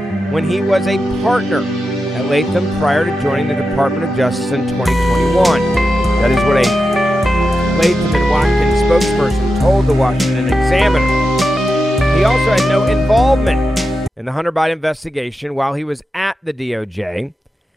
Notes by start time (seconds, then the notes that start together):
Already playing: G#3 F4 G4
0.10 G2 B2 G3 D4 G4
0.39 B3
0.69 G4
0.99 B3
1.29 D4
1.59 B3
1.88 D4
2.18 B3
2.47 G2
2.77 B3
3.07 G4
3.37 B3
3.67 D4
3.96 B3
4.26 C4
4.41 D4
4.56 B3
4.85 F2 C3 G#3 F4 B4 G5, kick, crash, ride
5.15 D#4, ride
5.30 F4
5.45 G#3, snare, ride, tambourine
5.74 F4 C5, kick, ride
6.04 G#3, kick, ride
6.34 G4 D5, ride
6.63 F4 D#5, snare, ride, tambourine
6.93 G4 D5, ride
7.23 F2 C5, kick, ride
7.52 F4, ride
7.82 G#3, snare, ride, tambourine
8.12 F4 B4, kick, ride
8.42 G#3 G#4, kick, ride
8.71 kick, ride
9.00 D#4, snare, ride, tambourine
9.16 F4
9.30 G4, kick, ride
9.60 C3 G3 D#4, kick, ride
9.90 D#4, ride
10.20 C4, snare, ride, tambourine
10.49 D#4 G4, kick, ride
10.79 C4 B4, kick, ride
10.97 C5
11.09 G4, ride
11.38 D#4 D5, snare, ride, tambourine
11.57 D#5
11.68 G4, ride
11.98 C3 D5, kick, ride
12.27 D#4 C5, ride
12.57 C4 D#5, snare, ride, tambourine
12.87 D#4, kick, ride
13.17 C4, kick, ride
13.46 G4, kick, ride
13.76 D#4, snare, ride, tambourine